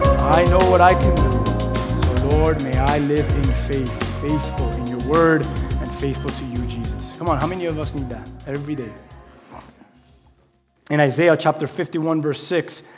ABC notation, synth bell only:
X:1
M:4/4
L:1/16
Q:1/4=106
K:Db
V:1 name="Synth bell"
z16 | z12 z d' [db] [Bg]- | [Bg] z12 z3 | z12 [ec'] [ge'] [ec'] [ca]- |
[ca] z12 z3 |]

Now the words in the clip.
I know what I can do. So, Lord, may I live in faith, faithful in your word, and faithful to you, Jesus. Come on, how many of us need that every day? In Isaiah chapter 51, verse 6,